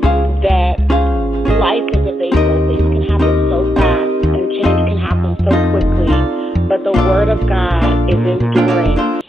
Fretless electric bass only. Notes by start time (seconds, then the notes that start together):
0.04 C#2
0.49 C#2
0.78 C#2
1.19 G#1
1.48 G#1
1.93 C#2
2.34 D#2
2.79 D#2
3.09 D#2
3.50 A#1
3.78 A#1
4.23 D#2
4.65 F2
5.11 F2
5.39 F2
5.81 F1
6.10 C2
6.55 F2
6.96 A#1
7.41 A#1
7.70 A#1
8.11 A#2
8.40 A#2
8.85 F1